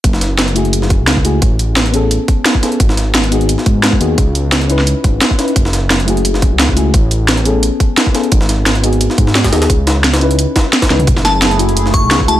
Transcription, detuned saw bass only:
X:1
M:4/4
L:1/16
Q:1/4=174
K:F#dor
V:1 name="Detuned saw bass" clef=bass
F,,,8- F,,,3 C,,4- C,, | A,,,8- A,,, z6 z | G,,,8- G,,, z G,,4 D,,2 | C,,8- C,, z G,,,2 z4 |
F,,,8- F,,,3 C,,4- C,, | A,,,8- A,,, z6 z | G,,,8- G,,, z G,,4 D,,2 | C,,8- C,, z4 z C,,2 |
F,,,8- F,,,3 C,,4- C,, |]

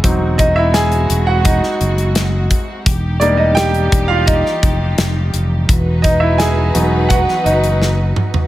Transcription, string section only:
X:1
M:4/4
L:1/8
Q:1/4=85
K:G#phr
V:1 name="String section"
[G,^B,F]8 | [E,D=G]8 | [DFB]8 |]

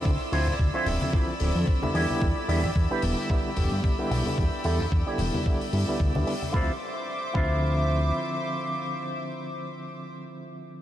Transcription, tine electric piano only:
X:1
M:4/4
L:1/16
Q:"Swing 16ths" 1/4=111
K:Ddor
V:1 name="Tine electric piano" clef=bass
z2 [D,F,CE] z2 [D,F,Ce]3 [D,F,CE] z [D,F,C]3 [D,G,B,E]2 [D,G,B,E] | z2 [D,G,B,E] z2 [D,G,B,E]3 [D,G,B,E] z [D,G,B,G]3 [D,G,B,E]2 [D,G,B,E] | z2 [D,G,B,E] z2 [D,G,B,E]3 [D,G,B,E] z [D,G,B,E] [D,G,B,E]2 [D,G,B,E] z2 | [D,F,Ce] z4 z [D,F,Ce]8- [D,F,Ce]2- |
[D,F,Ce]16 |]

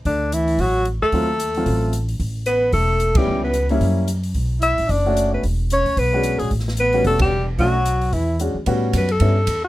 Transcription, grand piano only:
X:1
M:4/4
L:1/8
Q:"Swing" 1/4=223
K:Amix
V:1 name="Grand piano"
z8 | [F,A,^B,=F] z2 [^F,A,B,=F]3 z2 | z6 z [G,B,CE]- | [G,B,CE]2 z [G,_B,CE]3 z2 |
z4 z [A,CDF]3 | z4 z [^G,CDF]3 | z3 [G,B,CF]3 z2 | [A,CDF] z4 z [^G,CDF] z |
[G,B,CF]3 z [G,B,CE] z3 |]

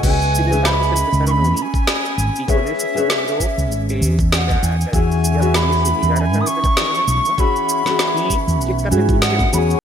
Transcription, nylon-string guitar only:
X:1
M:4/4
L:1/16
Q:"Swing 16ths" 1/4=98
K:C#m
V:1 name="Nylon-string guitar"
[CGBde]3 [CGBde]12- [CGBde] | [CGBce]3 [CGBce]8- [CGBce]3 z2 | [E,CFGe]3 [E,CFGe]12- [E,CFGe] | [E,CFGe]3 [E,CFGe]6- [E,CFGe] [E,CFGe]4 [E,CFGc]2 |]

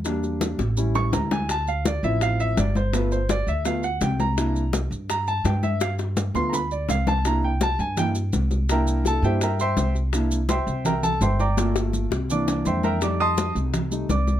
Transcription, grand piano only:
X:1
M:4/4
L:1/8
Q:1/4=167
K:Cmix
V:1 name="Grand piano"
z4 z ^c' b _a | a f d e f e d c | =B c d e f ^f g _b- | b2 z2 b a g e |
f z2 c' [b=b] d f a | b g a _a g z3 | [Begb]2 [Aa] [Gceg] [Begb] [cegc']2 z | z2 [cegc']2 [Begb] [Aa] [cegc'] [dgbd']- |
[dgbd'] z3 [dd']2 [cegc'] [Begb] | [dd'] [_eac'_e']2 z3 [dd']2 |]
V:2 name="Grand piano"
[G,B,D]3 z [G,^CE]4 | z3 [F,CE]3 z2 | [A,=B,F] z3 [A,B,F] z3 | [B,DE] z6 z |
z3 [A,=B,F] z4 | [B,DE] z3 [B,DE] z3 | [B,DE]3 [B,DE] z4 | [B,DE] z6 z |
[A,B,F]3 z [E,B,D]4 | [G,A,_E]4- [G,A,E] [G,A,E] z2 |]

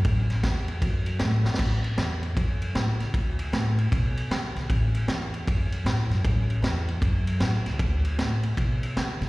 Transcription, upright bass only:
X:1
M:4/4
L:1/8
Q:"Swing" 1/4=155
K:A
V:1 name="Upright bass" clef=bass
A,,,2 E,,2 F,,2 A,, F,, | A,,,2 E,,2 F,,2 A,, C,, | D,,2 A,,2 B,,2 D, B,,, | A,,,2 E,,2 F,,2 A,, F,, |
A,,,2 E,,2 F,,2 A,, C,, | D,,2 A,,2 B,,2 D, B,, |]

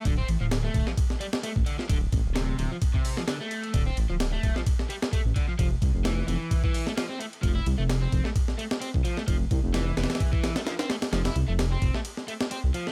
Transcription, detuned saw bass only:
X:1
M:4/4
L:1/16
Q:"Swing 16ths" 1/4=130
K:F
V:1 name="Detuned saw bass" clef=bass
D,,, z A,,, D,,,2 z D,,, z6 A,,, z2 | D,,, z A,,, D,,,2 z D,,, z8 z | D,,, z A,,, D,,,2 z D,,, z6 A,,, z2 | F,,, z C,, F,,,2 z F,,, z8 z |
F,,, z C,, F,,,2 z F,,, z6 C,, z2 | F,,, z C,, F,,,2 z F,,, z8 z | F,,, z C,, F,,,2 z F,,, z6 C,, z2 |]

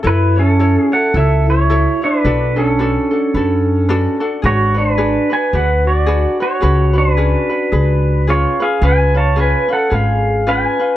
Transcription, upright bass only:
X:1
M:4/4
L:1/8
Q:"Swing" 1/4=109
K:F#m
V:1 name="Upright bass" clef=bass
F,,4 C,,4 | B,,,4 F,,4 | G,,,4 D,,4 | C,,4 C,,4 |
C,,4 G,,,4 |]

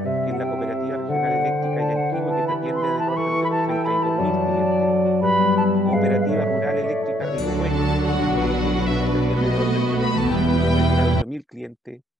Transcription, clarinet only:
X:1
M:3/4
L:1/8
Q:1/4=175
K:Em
V:1 name="Clarinet"
e6 | c6 | B6 | [K:D] A6 |
d6 | B4 B2 | c2 c d c B | z6 |
z6 | z6 | z6 |]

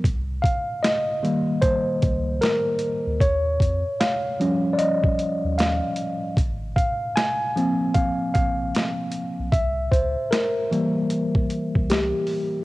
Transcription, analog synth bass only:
X:1
M:4/4
L:1/16
Q:"Swing 16ths" 1/4=76
K:Cphr
V:1 name="Analog synth bass" clef=bass
C,,2 z8 D,,2 z3 =D,, | E,,2 F,, z8 E,,2 z3 | A,,,2 z8 B,,,2 z3 =B,,, | C,,2 D,, z8 C,,2 z3 |]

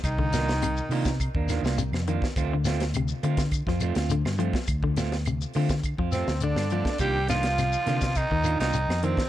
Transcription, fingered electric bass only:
X:1
M:4/4
L:1/16
Q:1/4=104
K:Cdor
V:1 name="Fingered electric bass" clef=bass
C,,6 C,3 E,,2 C,,2 F,,2 z | D,,6 D,3 F,,2 D,,2 G,,2 z | D,,6 D,3 F,,2 D,,2 G,,2 z | C,,6 C,3 E,,2 C,,2 F,,2 z |]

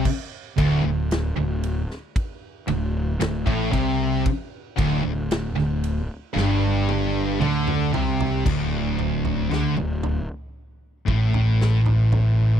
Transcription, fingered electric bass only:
X:1
M:4/4
L:1/16
Q:1/4=57
K:Cmix
V:1 name="Fingered electric bass" clef=bass
z2 D,,, D,,,2 D,,,2 z3 D,,,2 D,,, A,,, C,,2 | z2 D,,, D,,,2 D,,,2 z G,,,4 D,,2 C,,2 | D,,,4 D,, D,,,2 z3 A,,,6 |]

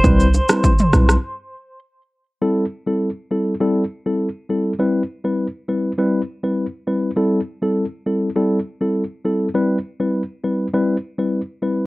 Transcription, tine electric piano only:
X:1
M:4/4
L:1/16
Q:1/4=101
K:C
V:1 name="Tine electric piano"
[G,CEB]2 z [G,CEB] z2 [G,CEB]2 z8 | [G,CEA]2 z [G,CEA] z2 [G,CEA]2 [G,CEA]2 z [G,CEA] z2 [G,CEA]2 | [G,CEB]2 z [G,CEB] z2 [G,CEB]2 [G,CEB]2 z [G,CEB] z2 [G,CEB]2 | [G,CEA]2 z [G,CEA] z2 [G,CEA]2 [G,CEA]2 z [G,CEA] z2 [G,CEA]2 |
[G,CEB]2 z [G,CEB] z2 [G,CEB]2 [G,CEB]2 z [G,CEB] z2 [G,CEB]2 |]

